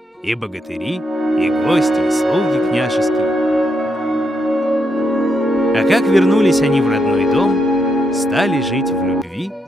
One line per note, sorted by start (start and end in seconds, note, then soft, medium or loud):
0.27 9.22 A#3 medium
0.27 4.37 D#4 medium
0.27 5.43 D#4 medium
0.27 4.37 F#4 medium
0.27 8.51 C#5 medium
0.55 5.96 C#5 medium
0.76 4.41 F#5 medium
4.41 9.22 C#4 medium
4.41 8.50 F4 medium
4.41 8.50 G#4 medium
4.55 9.22 A#4 medium
6.07 9.22 G#5 medium
8.55 9.22 D#4 medium
8.55 9.22 F#4 medium
8.55 9.22 C#5 medium
9.17 9.22 C#5 medium